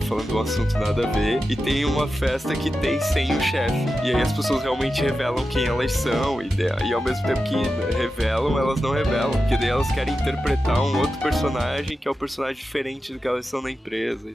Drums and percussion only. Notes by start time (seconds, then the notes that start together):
0.01 ride
0.18 snare
0.29 hi-hat pedal, ride
0.46 snare, ride
0.57 ride
0.85 hi-hat pedal, ride
1.02 ride
1.14 ride
1.42 hi-hat pedal, ride
1.59 ride
1.70 snare, ride
1.87 kick, ride
1.99 hi-hat pedal, ride
2.16 ride
2.27 ride
2.55 hi-hat pedal, ride
2.73 ride
2.84 ride
3.12 hi-hat pedal, ride
3.30 snare
3.40 ride
3.68 hi-hat pedal, ride
3.86 snare
3.97 ride
4.14 kick
4.25 hi-hat pedal, ride
4.52 ride
4.81 hi-hat pedal, ride
4.99 ride
5.08 ride
5.37 snare, hi-hat pedal, ride
5.54 kick
5.66 ride
5.94 hi-hat pedal, ride
6.04 snare
6.12 snare, ride
6.23 ride
6.51 hi-hat pedal, ride
6.68 ride
6.79 ride
7.07 hi-hat pedal, ride
7.36 ride
7.64 hi-hat pedal, ride
7.82 ride
7.92 ride
8.20 hi-hat pedal, ride
8.37 ride
8.47 mid tom
8.65 mid tom
8.76 hi-hat pedal, mid tom
8.93 floor tom
9.04 kick, crash
9.22 ride
9.32 hi-hat pedal, ride
9.61 ride
9.79 kick
9.89 hi-hat pedal, ride
10.07 snare, ride
10.18 ride
10.47 hi-hat pedal, ride
10.65 ride
10.75 ride
10.93 snare
11.04 hi-hat pedal, ride
11.21 ride
11.32 ride
11.60 hi-hat pedal, ride
11.78 ride